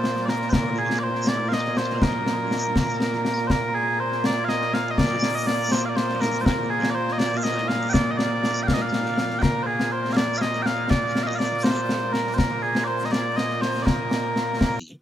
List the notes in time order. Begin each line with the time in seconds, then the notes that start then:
Already playing: A#2 A#3 C5
0.04 snare
0.16 snare
0.26 A#4 D5, snare
0.41 snare
0.49 A#4 C5, concert bass drum, snare
0.79 G#4
0.90 snare
0.99 D5
1.04 C5
1.15 snare
1.27 D5, snare
1.49 F5, snare
1.53 D#5
1.65 snare
1.77 C5, snare
1.90 snare
2.02 A#4, concert bass drum, snare
2.26 snare
2.51 snare
2.76 concert bass drum, snare
3.00 snare
3.13 snare
3.25 snare
3.38 snare
3.47 A#4 C5, concert bass drum, snare
3.75 G#4
4.00 C5
4.12 snare
4.24 D5, snare
4.45 F5, snare
4.49 D#5
4.61 snare
4.73 F5, snare
4.91 D#5
4.98 D5, concert bass drum, snare
5.23 snare
5.35 D#5
5.47 D5, snare
5.72 C5, snare
5.85 D5 F5
5.96 C5, snare
6.09 snare
6.21 A#4, snare
6.34 snare
6.41 C5
6.45 A#4, concert bass drum, snare
6.70 G#4
6.83 snare
6.90 D5
6.95 C5
7.08 snare
7.13 D#5
7.19 D5, snare
7.37 F5
7.43 D#5, snare
7.57 snare
7.68 F5, snare
7.89 D5 G5
7.94 concert bass drum, snare
8.11 D#5
8.18 D5, snare
8.44 snare
8.63 G5
8.67 F5, concert bass drum, snare
8.74 D#5
8.82 F5
8.93 snare
9.05 snare
9.17 snare
9.30 snare
9.39 A#4 G5, concert bass drum, snare
9.63 G#4 C5
9.80 snare
9.92 C5
10.05 snare
10.13 D5 F5, snare
10.38 D#5 F5, snare
10.54 snare
10.62 F5 G5, snare
10.90 D5, concert bass drum, snare
11.15 snare
11.23 D#5 F5
11.35 D5 F5
11.40 snare
11.63 C5, snare
11.89 snare
12.12 A#4, snare
12.26 snare
12.34 C5
12.38 A#4, concert bass drum, snare
12.63 G#4
12.75 snare
12.84 C5 D5
13.01 snare
13.06 D#5
13.12 D5, snare
13.37 D#5, snare
13.50 snare
13.62 C5, snare
13.74 snare
13.83 A#4 D5
13.87 concert bass drum, snare
14.11 snare
14.36 snare
14.61 concert bass drum, snare